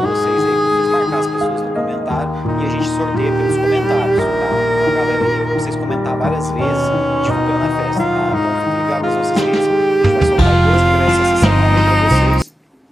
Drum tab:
CC |------------|------------|------------|------------|
RD |------------|------------|------------|------------|
SD |------------|------------|------------|------------|
T2 |------------|------------|------------|------------|
FT |------------|------------|------------|------------|
BD |------------|------------|------------|------------|

CC |------------|x-----------|
RD |------------|--x-x-x-x-x-|
SD |------oo----|------o-----|
T2 |----------o-|------------|
FT |-----------o|------------|
BD |------------|o-----------|